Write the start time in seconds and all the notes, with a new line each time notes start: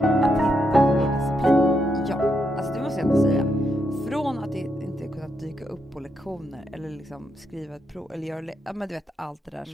Already playing: C#2 G#2 C#3 E3 G#4 C#5 D#5 E5
0.03 F#5
0.23 G#5
0.39 A#5
0.74 C#2 C#5 G#5
1.44 E3 G#3 C#4 C#5 F#5
2.19 G#4 E5
3.03 C#2 G#2
3.08 E3 G#3 C#5
3.14 C#4 G#4